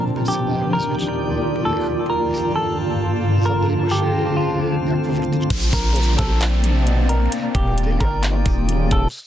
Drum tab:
CC |--------|--------|--------|x-------|
HH |--------|--------|--------|xxxxxxxx|
CP |--------|--------|--------|----x---|
BD |--------|--------|--------|oo-o----|

CC |--------|
HH |xxxxxxxx|
CP |----x---|
BD |-o-o-o-o|